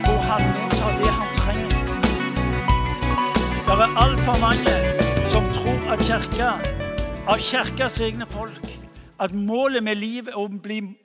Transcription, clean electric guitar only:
X:1
M:4/4
L:1/16
Q:1/4=91
K:D
V:1 name="Clean electric guitar"
B F C B, B F C B, B F C B, B F C B, | F D C B, F D C B, F D C B, F D C B, | F E D A, F E D A, F E D A, F E D A, | z16 |]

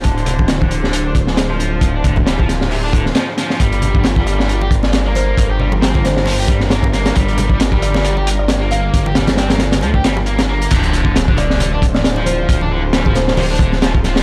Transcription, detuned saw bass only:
X:1
M:4/4
L:1/8
Q:"Swing 16ths" 1/4=135
K:Dm
V:1 name="Detuned saw bass" clef=bass
D,,,8 | D,,,4- D,,, D,,, z2 | G,,,8 | G,,,8 |
G,,,8 | G,,,4 D,, G,,,3 | D,,,8 | D,,,8 |]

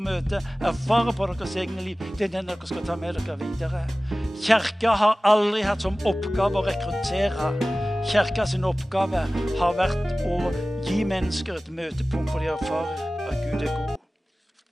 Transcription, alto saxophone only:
X:1
M:4/4
L:1/8
Q:"Swing" 1/4=172
K:Eb
V:1 name="Alto saxophone"
z8 | z8 | z8 | z8 |
z2 D A, (3B, D F B B | A _C E A4- A | z4 z B, E F | A F E C D3 z |
z6 e B | c B A G F G B A |]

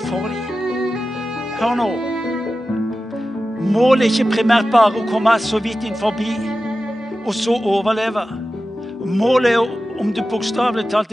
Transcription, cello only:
X:1
M:3/4
L:1/16
Q:1/4=65
K:Edor
V:1 name="Cello"
^G2 F2 G4 E4 | z4 A,4 C D F E | D8- D2 z2 | z4 G2 F2 E2 D2 |]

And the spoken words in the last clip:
for dem. Hør nå. Målet er ikke primært bare å komme så vidt inn forbi og så overleve. Målet er, om du bokstavelig talt,